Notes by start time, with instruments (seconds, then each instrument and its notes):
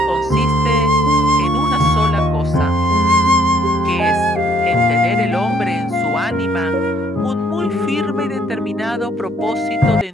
Already playing: grand piano C2 A#3 D#4 G4 C5, flute A#5
0.30 grand piano D2, flute C6
0.68 grand piano A3
1.06 grand piano D4
1.42 grand piano F4, flute C#6
1.80 grand piano D#2
2.18 grand piano F4 D#5
2.54 grand piano F2, flute C6
2.90 grand piano G#3
3.26 grand piano C4
3.63 grand piano G4
3.99 grand piano D#5, flute G#5
4.36 grand piano G4, flute F5
4.73 grand piano A#2
5.11 grand piano G#3
5.32 flute G5
5.50 grand piano C#4
5.90 grand piano F4, flute F5
6.31 grand piano F#2, flute A#4
6.73 grand piano E4 C#5
7.15 grand piano G#2, flute G#4
7.61 grand piano G3
8.07 grand piano C4
8.49 grand piano D#4
8.95 grand piano A#4
9.39 grand piano D#4, flute F5
9.82 grand piano G#1 G#2